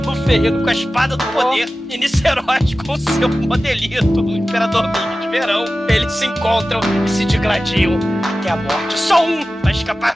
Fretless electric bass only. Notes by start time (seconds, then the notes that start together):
Already playing: D2
0.26 D2
0.51 A1
0.97 D2
2.61 A1
2.85 D2
3.55 A1
4.01 A1
4.26 A2
4.72 A1
6.36 E2
6.60 A1
7.30 A1
7.77 A1
8.01 A2
8.48 A1